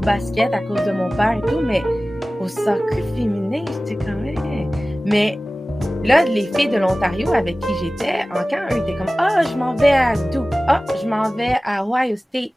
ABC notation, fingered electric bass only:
X:1
M:4/4
L:1/16
Q:"Swing 16ths" 1/4=83
K:Gdor
V:1 name="Fingered electric bass" clef=bass
=B,,,2 z4 ^A,,,6 z4 | A,,,2 z4 A,,,2 D,,4 z3 D,, | G,,,2 z4 F,,,6 z4 | E,,,2 z4 E,,,2 _E,,4 z3 A,,, |]